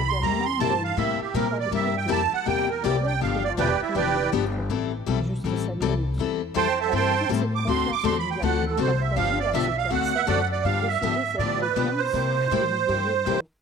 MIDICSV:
0, 0, Header, 1, 5, 480
1, 0, Start_track
1, 0, Tempo, 372208
1, 302, Time_signature, 4, 2, 24, 8
1, 17288, End_track
2, 0, Start_track
2, 0, Title_t, "Accordion"
2, 0, Program_c, 0, 21
2, 112, Note_on_c, 0, 84, 111
2, 290, Note_on_c, 0, 82, 99
2, 291, Note_off_c, 0, 84, 0
2, 586, Note_off_c, 0, 82, 0
2, 587, Note_on_c, 0, 84, 106
2, 768, Note_off_c, 0, 84, 0
2, 776, Note_on_c, 0, 81, 98
2, 1068, Note_off_c, 0, 81, 0
2, 1084, Note_on_c, 0, 77, 97
2, 1256, Note_off_c, 0, 77, 0
2, 1268, Note_on_c, 0, 76, 96
2, 1554, Note_off_c, 0, 76, 0
2, 1561, Note_on_c, 0, 67, 69
2, 1734, Note_off_c, 0, 67, 0
2, 1746, Note_on_c, 0, 70, 83
2, 2032, Note_off_c, 0, 70, 0
2, 2063, Note_on_c, 0, 74, 89
2, 2224, Note_off_c, 0, 74, 0
2, 2253, Note_on_c, 0, 76, 93
2, 2525, Note_off_c, 0, 76, 0
2, 2543, Note_on_c, 0, 79, 92
2, 2703, Note_off_c, 0, 79, 0
2, 2730, Note_on_c, 0, 81, 106
2, 3003, Note_off_c, 0, 81, 0
2, 3012, Note_on_c, 0, 78, 95
2, 3177, Note_off_c, 0, 78, 0
2, 3196, Note_on_c, 0, 79, 105
2, 3475, Note_off_c, 0, 79, 0
2, 3484, Note_on_c, 0, 70, 73
2, 3653, Note_off_c, 0, 70, 0
2, 3660, Note_on_c, 0, 74, 82
2, 3947, Note_off_c, 0, 74, 0
2, 3955, Note_on_c, 0, 79, 100
2, 4128, Note_off_c, 0, 79, 0
2, 4156, Note_on_c, 0, 77, 83
2, 4435, Note_off_c, 0, 77, 0
2, 4443, Note_on_c, 0, 74, 98
2, 4548, Note_off_c, 0, 74, 0
2, 4632, Note_on_c, 0, 71, 73
2, 4634, Note_on_c, 0, 67, 73
2, 4635, Note_on_c, 0, 74, 75
2, 4636, Note_on_c, 0, 79, 89
2, 4913, Note_off_c, 0, 71, 0
2, 4914, Note_off_c, 0, 67, 0
2, 4914, Note_off_c, 0, 74, 0
2, 4915, Note_off_c, 0, 79, 0
2, 4929, Note_on_c, 0, 76, 74
2, 4934, Note_on_c, 0, 64, 54
2, 5095, Note_off_c, 0, 76, 0
2, 5097, Note_off_c, 0, 64, 0
2, 5111, Note_on_c, 0, 67, 74
2, 5113, Note_on_c, 0, 79, 91
2, 5114, Note_on_c, 0, 74, 74
2, 5118, Note_on_c, 0, 71, 76
2, 5548, Note_off_c, 0, 67, 0
2, 5549, Note_off_c, 0, 74, 0
2, 5549, Note_off_c, 0, 79, 0
2, 5551, Note_off_c, 0, 71, 0
2, 8470, Note_on_c, 0, 84, 108
2, 8474, Note_on_c, 0, 72, 91
2, 8474, Note_on_c, 0, 79, 94
2, 8474, Note_on_c, 0, 81, 86
2, 8752, Note_off_c, 0, 84, 0
2, 8753, Note_off_c, 0, 72, 0
2, 8754, Note_off_c, 0, 79, 0
2, 8754, Note_off_c, 0, 81, 0
2, 8775, Note_on_c, 0, 81, 89
2, 8780, Note_on_c, 0, 76, 74
2, 8781, Note_on_c, 0, 72, 72
2, 8786, Note_on_c, 0, 69, 68
2, 8938, Note_off_c, 0, 81, 0
2, 8940, Note_off_c, 0, 72, 0
2, 8940, Note_off_c, 0, 76, 0
2, 8943, Note_off_c, 0, 69, 0
2, 8963, Note_on_c, 0, 72, 78
2, 8964, Note_on_c, 0, 84, 95
2, 8968, Note_on_c, 0, 79, 79
2, 8968, Note_on_c, 0, 81, 78
2, 9394, Note_off_c, 0, 72, 0
2, 9394, Note_off_c, 0, 84, 0
2, 9397, Note_off_c, 0, 79, 0
2, 9397, Note_off_c, 0, 81, 0
2, 9741, Note_on_c, 0, 86, 96
2, 9901, Note_off_c, 0, 86, 0
2, 9919, Note_on_c, 0, 84, 101
2, 10196, Note_off_c, 0, 84, 0
2, 10219, Note_on_c, 0, 86, 120
2, 10380, Note_off_c, 0, 86, 0
2, 10399, Note_on_c, 0, 84, 92
2, 10540, Note_off_c, 0, 84, 0
2, 10563, Note_on_c, 0, 83, 95
2, 10702, Note_off_c, 0, 83, 0
2, 10717, Note_on_c, 0, 79, 80
2, 10859, Note_off_c, 0, 79, 0
2, 10878, Note_on_c, 0, 78, 95
2, 11156, Note_off_c, 0, 78, 0
2, 11180, Note_on_c, 0, 69, 75
2, 11340, Note_off_c, 0, 69, 0
2, 11357, Note_on_c, 0, 72, 93
2, 11626, Note_on_c, 0, 76, 88
2, 11635, Note_off_c, 0, 72, 0
2, 11803, Note_off_c, 0, 76, 0
2, 11821, Note_on_c, 0, 77, 109
2, 12107, Note_off_c, 0, 77, 0
2, 12119, Note_on_c, 0, 74, 96
2, 12290, Note_off_c, 0, 74, 0
2, 12305, Note_on_c, 0, 76, 92
2, 12590, Note_off_c, 0, 76, 0
2, 12610, Note_on_c, 0, 77, 100
2, 12776, Note_off_c, 0, 77, 0
2, 12796, Note_on_c, 0, 78, 98
2, 13096, Note_on_c, 0, 76, 110
2, 13171, Note_off_c, 0, 76, 0
2, 13262, Note_on_c, 0, 74, 106
2, 13395, Note_off_c, 0, 74, 0
2, 13513, Note_off_c, 0, 78, 0
2, 13567, Note_on_c, 0, 74, 94
2, 13728, Note_off_c, 0, 74, 0
2, 13729, Note_on_c, 0, 77, 108
2, 14034, Note_on_c, 0, 76, 100
2, 14041, Note_off_c, 0, 77, 0
2, 14649, Note_off_c, 0, 76, 0
2, 14677, Note_on_c, 0, 74, 100
2, 14966, Note_off_c, 0, 74, 0
2, 14979, Note_on_c, 0, 71, 92
2, 15450, Note_on_c, 0, 72, 99
2, 15484, Note_off_c, 0, 71, 0
2, 17288, Note_off_c, 0, 72, 0
2, 17288, End_track
3, 0, Start_track
3, 0, Title_t, "Steel-string acoustic guitar"
3, 0, Program_c, 1, 25
3, 296, Note_on_c, 1, 58, 71
3, 299, Note_on_c, 1, 48, 63
3, 300, Note_on_c, 1, 55, 75
3, 308, Note_on_c, 1, 64, 73
3, 311, Note_on_c, 1, 67, 81
3, 572, Note_off_c, 1, 58, 0
3, 573, Note_off_c, 1, 48, 0
3, 573, Note_off_c, 1, 55, 0
3, 578, Note_off_c, 1, 64, 0
3, 579, Note_off_c, 1, 67, 0
3, 777, Note_on_c, 1, 55, 99
3, 778, Note_on_c, 1, 48, 93
3, 787, Note_on_c, 1, 58, 96
3, 789, Note_on_c, 1, 64, 91
3, 789, Note_on_c, 1, 67, 93
3, 923, Note_off_c, 1, 48, 0
3, 923, Note_off_c, 1, 55, 0
3, 928, Note_off_c, 1, 58, 0
3, 929, Note_off_c, 1, 64, 0
3, 929, Note_off_c, 1, 67, 0
3, 1248, Note_on_c, 1, 48, 69
3, 1254, Note_on_c, 1, 55, 69
3, 1259, Note_on_c, 1, 58, 75
3, 1265, Note_on_c, 1, 64, 81
3, 1266, Note_on_c, 1, 67, 82
3, 1526, Note_off_c, 1, 48, 0
3, 1529, Note_off_c, 1, 55, 0
3, 1532, Note_off_c, 1, 58, 0
3, 1535, Note_off_c, 1, 64, 0
3, 1535, Note_off_c, 1, 67, 0
3, 1735, Note_on_c, 1, 48, 98
3, 1738, Note_on_c, 1, 55, 97
3, 1742, Note_on_c, 1, 58, 92
3, 1753, Note_on_c, 1, 64, 97
3, 1753, Note_on_c, 1, 67, 102
3, 1881, Note_off_c, 1, 48, 0
3, 1882, Note_off_c, 1, 55, 0
3, 1884, Note_off_c, 1, 58, 0
3, 1889, Note_off_c, 1, 64, 0
3, 1890, Note_off_c, 1, 67, 0
3, 2217, Note_on_c, 1, 48, 73
3, 2222, Note_on_c, 1, 58, 77
3, 2225, Note_on_c, 1, 55, 72
3, 2227, Note_on_c, 1, 64, 75
3, 2229, Note_on_c, 1, 67, 75
3, 2490, Note_off_c, 1, 48, 0
3, 2492, Note_off_c, 1, 58, 0
3, 2493, Note_off_c, 1, 55, 0
3, 2495, Note_off_c, 1, 64, 0
3, 2496, Note_off_c, 1, 67, 0
3, 2679, Note_on_c, 1, 48, 92
3, 2689, Note_on_c, 1, 55, 106
3, 2695, Note_on_c, 1, 58, 92
3, 2698, Note_on_c, 1, 64, 101
3, 2698, Note_on_c, 1, 67, 101
3, 2831, Note_off_c, 1, 48, 0
3, 2836, Note_off_c, 1, 55, 0
3, 2839, Note_off_c, 1, 58, 0
3, 2841, Note_off_c, 1, 64, 0
3, 2841, Note_off_c, 1, 67, 0
3, 3164, Note_on_c, 1, 48, 70
3, 3174, Note_on_c, 1, 58, 77
3, 3177, Note_on_c, 1, 55, 78
3, 3186, Note_on_c, 1, 64, 77
3, 3187, Note_on_c, 1, 67, 76
3, 3442, Note_off_c, 1, 48, 0
3, 3447, Note_off_c, 1, 58, 0
3, 3449, Note_off_c, 1, 55, 0
3, 3453, Note_off_c, 1, 64, 0
3, 3454, Note_off_c, 1, 67, 0
3, 3657, Note_on_c, 1, 48, 96
3, 3662, Note_on_c, 1, 55, 93
3, 3666, Note_on_c, 1, 58, 91
3, 3668, Note_on_c, 1, 64, 103
3, 3677, Note_on_c, 1, 67, 109
3, 3800, Note_off_c, 1, 48, 0
3, 3802, Note_off_c, 1, 55, 0
3, 3804, Note_off_c, 1, 58, 0
3, 3805, Note_off_c, 1, 64, 0
3, 3809, Note_off_c, 1, 67, 0
3, 4135, Note_on_c, 1, 50, 66
3, 4139, Note_on_c, 1, 53, 65
3, 4143, Note_on_c, 1, 59, 72
3, 4147, Note_on_c, 1, 62, 70
3, 4153, Note_on_c, 1, 67, 75
3, 4407, Note_off_c, 1, 50, 0
3, 4409, Note_off_c, 1, 53, 0
3, 4411, Note_off_c, 1, 59, 0
3, 4413, Note_off_c, 1, 62, 0
3, 4416, Note_off_c, 1, 67, 0
3, 4606, Note_on_c, 1, 50, 86
3, 4613, Note_on_c, 1, 53, 100
3, 4620, Note_on_c, 1, 59, 98
3, 4625, Note_on_c, 1, 62, 102
3, 4629, Note_on_c, 1, 67, 98
3, 4753, Note_off_c, 1, 50, 0
3, 4757, Note_off_c, 1, 53, 0
3, 4760, Note_off_c, 1, 59, 0
3, 4763, Note_off_c, 1, 62, 0
3, 4765, Note_off_c, 1, 67, 0
3, 5090, Note_on_c, 1, 50, 71
3, 5094, Note_on_c, 1, 53, 68
3, 5101, Note_on_c, 1, 62, 72
3, 5102, Note_on_c, 1, 67, 77
3, 5104, Note_on_c, 1, 59, 72
3, 5364, Note_off_c, 1, 50, 0
3, 5366, Note_off_c, 1, 53, 0
3, 5370, Note_off_c, 1, 62, 0
3, 5370, Note_off_c, 1, 67, 0
3, 5371, Note_off_c, 1, 59, 0
3, 5572, Note_on_c, 1, 50, 83
3, 5576, Note_on_c, 1, 53, 87
3, 5584, Note_on_c, 1, 59, 98
3, 5585, Note_on_c, 1, 67, 98
3, 5590, Note_on_c, 1, 62, 101
3, 5716, Note_off_c, 1, 50, 0
3, 5718, Note_off_c, 1, 53, 0
3, 5722, Note_off_c, 1, 59, 0
3, 5723, Note_off_c, 1, 67, 0
3, 5725, Note_off_c, 1, 62, 0
3, 6056, Note_on_c, 1, 52, 73
3, 6059, Note_on_c, 1, 55, 73
3, 6065, Note_on_c, 1, 60, 70
3, 6070, Note_on_c, 1, 64, 76
3, 6072, Note_on_c, 1, 69, 72
3, 6327, Note_off_c, 1, 52, 0
3, 6328, Note_off_c, 1, 55, 0
3, 6331, Note_off_c, 1, 60, 0
3, 6334, Note_off_c, 1, 64, 0
3, 6335, Note_off_c, 1, 69, 0
3, 6530, Note_on_c, 1, 52, 88
3, 6532, Note_on_c, 1, 55, 95
3, 6543, Note_on_c, 1, 60, 100
3, 6545, Note_on_c, 1, 64, 97
3, 6553, Note_on_c, 1, 69, 100
3, 6675, Note_off_c, 1, 52, 0
3, 6676, Note_off_c, 1, 55, 0
3, 6682, Note_off_c, 1, 60, 0
3, 6682, Note_off_c, 1, 64, 0
3, 6686, Note_off_c, 1, 69, 0
3, 7021, Note_on_c, 1, 55, 71
3, 7028, Note_on_c, 1, 52, 66
3, 7033, Note_on_c, 1, 64, 71
3, 7037, Note_on_c, 1, 60, 75
3, 7039, Note_on_c, 1, 69, 71
3, 7289, Note_off_c, 1, 55, 0
3, 7293, Note_off_c, 1, 52, 0
3, 7295, Note_off_c, 1, 64, 0
3, 7297, Note_off_c, 1, 60, 0
3, 7298, Note_off_c, 1, 69, 0
3, 7502, Note_on_c, 1, 52, 99
3, 7502, Note_on_c, 1, 55, 103
3, 7505, Note_on_c, 1, 60, 102
3, 7506, Note_on_c, 1, 69, 106
3, 7512, Note_on_c, 1, 64, 92
3, 7641, Note_off_c, 1, 52, 0
3, 7641, Note_off_c, 1, 55, 0
3, 7642, Note_off_c, 1, 60, 0
3, 7643, Note_off_c, 1, 69, 0
3, 7646, Note_off_c, 1, 64, 0
3, 7983, Note_on_c, 1, 52, 71
3, 7988, Note_on_c, 1, 55, 67
3, 7995, Note_on_c, 1, 64, 73
3, 7998, Note_on_c, 1, 60, 75
3, 7999, Note_on_c, 1, 69, 76
3, 8250, Note_off_c, 1, 52, 0
3, 8253, Note_off_c, 1, 55, 0
3, 8256, Note_off_c, 1, 64, 0
3, 8258, Note_off_c, 1, 60, 0
3, 8258, Note_off_c, 1, 69, 0
3, 8437, Note_on_c, 1, 52, 91
3, 8442, Note_on_c, 1, 55, 95
3, 8450, Note_on_c, 1, 60, 92
3, 8457, Note_on_c, 1, 64, 92
3, 8460, Note_on_c, 1, 69, 102
3, 8588, Note_off_c, 1, 52, 0
3, 8591, Note_off_c, 1, 55, 0
3, 8595, Note_off_c, 1, 60, 0
3, 8599, Note_off_c, 1, 64, 0
3, 8600, Note_off_c, 1, 69, 0
3, 8922, Note_on_c, 1, 52, 74
3, 8929, Note_on_c, 1, 55, 75
3, 8936, Note_on_c, 1, 64, 76
3, 8937, Note_on_c, 1, 60, 78
3, 8940, Note_on_c, 1, 69, 83
3, 9200, Note_off_c, 1, 52, 0
3, 9203, Note_off_c, 1, 55, 0
3, 9207, Note_off_c, 1, 60, 0
3, 9207, Note_off_c, 1, 64, 0
3, 9209, Note_off_c, 1, 69, 0
3, 9404, Note_on_c, 1, 55, 96
3, 9410, Note_on_c, 1, 52, 96
3, 9417, Note_on_c, 1, 60, 98
3, 9417, Note_on_c, 1, 64, 100
3, 9427, Note_on_c, 1, 69, 95
3, 9552, Note_off_c, 1, 55, 0
3, 9555, Note_off_c, 1, 52, 0
3, 9558, Note_off_c, 1, 64, 0
3, 9559, Note_off_c, 1, 60, 0
3, 9563, Note_off_c, 1, 69, 0
3, 9899, Note_on_c, 1, 50, 68
3, 9900, Note_on_c, 1, 57, 73
3, 9907, Note_on_c, 1, 60, 74
3, 9914, Note_on_c, 1, 66, 76
3, 9917, Note_on_c, 1, 69, 77
3, 10168, Note_off_c, 1, 50, 0
3, 10169, Note_off_c, 1, 57, 0
3, 10173, Note_off_c, 1, 60, 0
3, 10176, Note_off_c, 1, 66, 0
3, 10177, Note_off_c, 1, 69, 0
3, 10366, Note_on_c, 1, 50, 92
3, 10366, Note_on_c, 1, 57, 101
3, 10376, Note_on_c, 1, 60, 95
3, 10378, Note_on_c, 1, 69, 106
3, 10380, Note_on_c, 1, 66, 109
3, 10513, Note_off_c, 1, 50, 0
3, 10513, Note_off_c, 1, 57, 0
3, 10518, Note_off_c, 1, 60, 0
3, 10519, Note_off_c, 1, 69, 0
3, 10520, Note_off_c, 1, 66, 0
3, 10861, Note_on_c, 1, 50, 74
3, 10866, Note_on_c, 1, 66, 75
3, 10868, Note_on_c, 1, 57, 82
3, 10871, Note_on_c, 1, 60, 75
3, 10876, Note_on_c, 1, 69, 80
3, 11130, Note_off_c, 1, 50, 0
3, 11132, Note_off_c, 1, 66, 0
3, 11133, Note_off_c, 1, 57, 0
3, 11134, Note_off_c, 1, 60, 0
3, 11137, Note_off_c, 1, 69, 0
3, 11314, Note_on_c, 1, 50, 84
3, 11320, Note_on_c, 1, 57, 89
3, 11326, Note_on_c, 1, 60, 94
3, 11330, Note_on_c, 1, 66, 102
3, 11340, Note_on_c, 1, 69, 100
3, 11467, Note_off_c, 1, 50, 0
3, 11470, Note_off_c, 1, 57, 0
3, 11473, Note_off_c, 1, 60, 0
3, 11475, Note_off_c, 1, 66, 0
3, 11480, Note_off_c, 1, 69, 0
3, 11813, Note_on_c, 1, 50, 70
3, 11819, Note_on_c, 1, 59, 76
3, 11820, Note_on_c, 1, 53, 78
3, 11824, Note_on_c, 1, 62, 72
3, 11829, Note_on_c, 1, 67, 83
3, 12086, Note_off_c, 1, 50, 0
3, 12089, Note_off_c, 1, 53, 0
3, 12089, Note_off_c, 1, 59, 0
3, 12091, Note_off_c, 1, 62, 0
3, 12094, Note_off_c, 1, 67, 0
3, 12294, Note_on_c, 1, 50, 91
3, 12308, Note_on_c, 1, 53, 94
3, 12309, Note_on_c, 1, 62, 107
3, 12312, Note_on_c, 1, 59, 106
3, 12323, Note_on_c, 1, 67, 104
3, 12437, Note_off_c, 1, 50, 0
3, 12445, Note_off_c, 1, 53, 0
3, 12445, Note_off_c, 1, 62, 0
3, 12446, Note_off_c, 1, 59, 0
3, 12452, Note_off_c, 1, 67, 0
3, 12769, Note_on_c, 1, 50, 72
3, 12772, Note_on_c, 1, 57, 70
3, 12775, Note_on_c, 1, 60, 77
3, 12784, Note_on_c, 1, 66, 76
3, 12791, Note_on_c, 1, 69, 75
3, 13044, Note_off_c, 1, 50, 0
3, 13046, Note_off_c, 1, 57, 0
3, 13048, Note_off_c, 1, 60, 0
3, 13052, Note_off_c, 1, 66, 0
3, 13056, Note_off_c, 1, 69, 0
3, 13240, Note_on_c, 1, 50, 88
3, 13245, Note_on_c, 1, 60, 99
3, 13248, Note_on_c, 1, 57, 99
3, 13257, Note_on_c, 1, 66, 110
3, 13261, Note_on_c, 1, 69, 98
3, 13391, Note_off_c, 1, 50, 0
3, 13394, Note_off_c, 1, 60, 0
3, 13395, Note_off_c, 1, 57, 0
3, 13400, Note_off_c, 1, 66, 0
3, 13402, Note_off_c, 1, 69, 0
3, 13733, Note_on_c, 1, 50, 65
3, 13734, Note_on_c, 1, 53, 61
3, 13738, Note_on_c, 1, 59, 69
3, 13743, Note_on_c, 1, 62, 69
3, 13749, Note_on_c, 1, 67, 67
3, 14007, Note_off_c, 1, 50, 0
3, 14008, Note_off_c, 1, 53, 0
3, 14010, Note_off_c, 1, 59, 0
3, 14012, Note_off_c, 1, 62, 0
3, 14015, Note_off_c, 1, 67, 0
3, 14216, Note_on_c, 1, 50, 88
3, 14224, Note_on_c, 1, 53, 90
3, 14227, Note_on_c, 1, 62, 93
3, 14228, Note_on_c, 1, 59, 90
3, 14229, Note_on_c, 1, 67, 101
3, 14360, Note_off_c, 1, 50, 0
3, 14364, Note_off_c, 1, 53, 0
3, 14366, Note_off_c, 1, 59, 0
3, 14366, Note_off_c, 1, 62, 0
3, 14367, Note_off_c, 1, 67, 0
3, 14696, Note_on_c, 1, 50, 68
3, 14705, Note_on_c, 1, 53, 62
3, 14706, Note_on_c, 1, 59, 66
3, 14711, Note_on_c, 1, 62, 69
3, 14715, Note_on_c, 1, 67, 69
3, 14970, Note_off_c, 1, 50, 0
3, 14975, Note_off_c, 1, 53, 0
3, 14975, Note_off_c, 1, 59, 0
3, 14978, Note_off_c, 1, 62, 0
3, 14980, Note_off_c, 1, 67, 0
3, 15163, Note_on_c, 1, 50, 81
3, 15166, Note_on_c, 1, 53, 81
3, 15169, Note_on_c, 1, 59, 92
3, 15179, Note_on_c, 1, 62, 89
3, 15180, Note_on_c, 1, 67, 93
3, 15315, Note_off_c, 1, 50, 0
3, 15317, Note_off_c, 1, 53, 0
3, 15318, Note_off_c, 1, 59, 0
3, 15323, Note_off_c, 1, 62, 0
3, 15324, Note_off_c, 1, 67, 0
3, 15648, Note_on_c, 1, 48, 65
3, 15654, Note_on_c, 1, 55, 67
3, 15659, Note_on_c, 1, 58, 67
3, 15669, Note_on_c, 1, 64, 70
3, 15671, Note_on_c, 1, 67, 76
3, 15928, Note_off_c, 1, 48, 0
3, 15931, Note_off_c, 1, 55, 0
3, 15933, Note_off_c, 1, 58, 0
3, 15938, Note_off_c, 1, 64, 0
3, 15940, Note_off_c, 1, 67, 0
3, 16135, Note_on_c, 1, 48, 89
3, 16137, Note_on_c, 1, 55, 90
3, 16147, Note_on_c, 1, 58, 83
3, 16147, Note_on_c, 1, 64, 100
3, 16151, Note_on_c, 1, 67, 91
3, 16283, Note_off_c, 1, 48, 0
3, 16284, Note_off_c, 1, 55, 0
3, 16289, Note_off_c, 1, 58, 0
3, 16290, Note_off_c, 1, 64, 0
3, 16291, Note_off_c, 1, 67, 0
3, 16615, Note_on_c, 1, 48, 63
3, 16619, Note_on_c, 1, 55, 69
3, 16620, Note_on_c, 1, 58, 66
3, 16633, Note_on_c, 1, 67, 72
3, 16634, Note_on_c, 1, 64, 64
3, 16894, Note_off_c, 1, 48, 0
3, 16896, Note_off_c, 1, 55, 0
3, 16896, Note_off_c, 1, 58, 0
3, 16903, Note_off_c, 1, 64, 0
3, 16903, Note_off_c, 1, 67, 0
3, 17101, Note_on_c, 1, 48, 83
3, 17106, Note_on_c, 1, 55, 83
3, 17111, Note_on_c, 1, 58, 88
3, 17112, Note_on_c, 1, 67, 101
3, 17114, Note_on_c, 1, 64, 95
3, 17248, Note_off_c, 1, 48, 0
3, 17251, Note_off_c, 1, 55, 0
3, 17254, Note_off_c, 1, 58, 0
3, 17254, Note_off_c, 1, 67, 0
3, 17255, Note_off_c, 1, 64, 0
3, 17288, End_track
4, 0, Start_track
4, 0, Title_t, "Upright bass"
4, 0, Program_c, 2, 32
4, 0, Note_on_c, 2, 36, 88
4, 278, Note_off_c, 2, 36, 0
4, 288, Note_on_c, 2, 40, 88
4, 759, Note_off_c, 2, 40, 0
4, 767, Note_on_c, 2, 43, 88
4, 1238, Note_off_c, 2, 43, 0
4, 1251, Note_on_c, 2, 45, 89
4, 1533, Note_off_c, 2, 45, 0
4, 1729, Note_on_c, 2, 46, 96
4, 2197, Note_off_c, 2, 46, 0
4, 2209, Note_on_c, 2, 43, 92
4, 2677, Note_off_c, 2, 43, 0
4, 2689, Note_on_c, 2, 41, 92
4, 2970, Note_off_c, 2, 41, 0
4, 3181, Note_on_c, 2, 40, 85
4, 3642, Note_off_c, 2, 40, 0
4, 3662, Note_on_c, 2, 36, 93
4, 4122, Note_off_c, 2, 36, 0
4, 4143, Note_on_c, 2, 31, 86
4, 4603, Note_off_c, 2, 31, 0
4, 4612, Note_on_c, 2, 28, 94
4, 4891, Note_off_c, 2, 28, 0
4, 5093, Note_on_c, 2, 29, 88
4, 5557, Note_off_c, 2, 29, 0
4, 5582, Note_on_c, 2, 31, 93
4, 6042, Note_off_c, 2, 31, 0
4, 6053, Note_on_c, 2, 33, 84
4, 6517, Note_off_c, 2, 33, 0
4, 6535, Note_on_c, 2, 35, 90
4, 6998, Note_off_c, 2, 35, 0
4, 7014, Note_on_c, 2, 33, 92
4, 7477, Note_off_c, 2, 33, 0
4, 7484, Note_on_c, 2, 36, 94
4, 7953, Note_off_c, 2, 36, 0
4, 7967, Note_on_c, 2, 40, 89
4, 8434, Note_off_c, 2, 40, 0
4, 8451, Note_on_c, 2, 41, 88
4, 8916, Note_off_c, 2, 41, 0
4, 8928, Note_on_c, 2, 43, 83
4, 9395, Note_off_c, 2, 43, 0
4, 9406, Note_on_c, 2, 45, 100
4, 9874, Note_off_c, 2, 45, 0
4, 9893, Note_on_c, 2, 38, 92
4, 10171, Note_off_c, 2, 38, 0
4, 10361, Note_on_c, 2, 40, 93
4, 10831, Note_off_c, 2, 40, 0
4, 10853, Note_on_c, 2, 38, 87
4, 11318, Note_off_c, 2, 38, 0
4, 11336, Note_on_c, 2, 36, 97
4, 11799, Note_off_c, 2, 36, 0
4, 11809, Note_on_c, 2, 31, 88
4, 12276, Note_off_c, 2, 31, 0
4, 12297, Note_on_c, 2, 35, 91
4, 12760, Note_off_c, 2, 35, 0
4, 12776, Note_on_c, 2, 38, 96
4, 13240, Note_off_c, 2, 38, 0
4, 13252, Note_on_c, 2, 42, 96
4, 13719, Note_off_c, 2, 42, 0
4, 13725, Note_on_c, 2, 43, 83
4, 14196, Note_off_c, 2, 43, 0
4, 14207, Note_on_c, 2, 44, 85
4, 14674, Note_off_c, 2, 44, 0
4, 14682, Note_on_c, 2, 45, 82
4, 15152, Note_off_c, 2, 45, 0
4, 15160, Note_on_c, 2, 47, 84
4, 15636, Note_off_c, 2, 47, 0
4, 15645, Note_on_c, 2, 48, 81
4, 16119, Note_off_c, 2, 48, 0
4, 16133, Note_on_c, 2, 45, 87
4, 16604, Note_off_c, 2, 45, 0
4, 16615, Note_on_c, 2, 43, 79
4, 17086, Note_off_c, 2, 43, 0
4, 17101, Note_on_c, 2, 41, 94
4, 17288, Note_off_c, 2, 41, 0
4, 17288, End_track
5, 0, Start_track
5, 0, Title_t, "Muted upright bass strokes"
5, 1554, Note_on_c, 9, 29, 43
5, 1683, Note_off_c, 9, 29, 0
5, 2997, Note_on_c, 9, 29, 42
5, 3126, Note_off_c, 9, 29, 0
5, 10188, Note_on_c, 9, 29, 42
5, 10317, Note_off_c, 9, 29, 0
5, 17288, End_track
0, 0, End_of_file